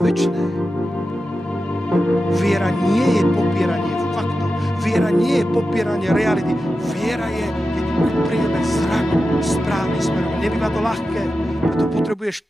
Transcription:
0.00 string section G2 D3 A#3 F4, felt piano F3 A#3
0.08 felt piano D4 G4
1.92 felt piano F3 A#3
1.98 felt piano D4 A#4
3.05 felt piano F3 A#3
3.11 felt piano D4 A#4
4.95 felt piano F3 A#3
5.02 felt piano D4 F4
6.08 string section D2 B2 F#3 E4, felt piano E3 B3
6.15 felt piano D4 F#4
7.98 felt piano E3 B3
8.04 felt piano D4 A4
9.12 felt piano E3 B3
9.19 felt piano D4 A4
11.63 felt piano E3 B3 D4
11.68 felt piano A4

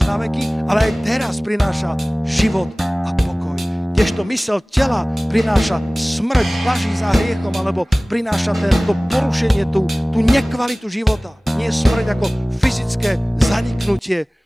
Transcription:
0.01 picked electric bass D#2, kick, closed hi-hat
0.41 closed hi-hat
0.80 kick, snare, closed hi-hat
1.21 closed hi-hat
1.59 picked electric bass D#2, kick, closed hi-hat
1.99 closed hi-hat
2.38 kick, snare, closed hi-hat
2.78 picked electric bass F2, closed hi-hat
3.19 kick, closed hi-hat
3.58 closed hi-hat
3.98 kick, snare, closed hi-hat
4.38 closed hi-hat
4.77 picked electric bass D#2, kick, closed hi-hat
5.17 closed hi-hat
5.37 snare
5.56 kick, snare, closed hi-hat
5.96 closed hi-hat
6.35 picked electric bass F2, kick, crash
6.75 closed hi-hat
7.14 kick, snare, closed hi-hat
7.53 closed hi-hat
7.92 kick, closed hi-hat
8.32 picked electric bass F2, closed hi-hat
8.53 snare
8.71 picked electric bass F2, kick, snare, closed hi-hat
9.11 picked electric bass D#2, closed hi-hat
9.50 kick, closed hi-hat
9.89 closed hi-hat
10.28 kick, snare, closed hi-hat
10.67 closed hi-hat
11.07 kick, closed hi-hat
11.46 picked electric bass D#2, closed hi-hat
11.85 picked electric bass B1, kick, snare, closed hi-hat
12.24 closed hi-hat
12.63 picked electric bass A#1, kick, closed hi-hat
13.02 closed hi-hat
13.41 kick, snare, closed hi-hat
13.80 closed hi-hat

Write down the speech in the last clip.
na veky, ale aj teraz prináša život a pokoj. Kdežto mysel tela prináša smrť, baží za hriechom, alebo prináša tento porušenie, tú, tú nekvalitu života. Nie smrť ako fyzické zaniknutie,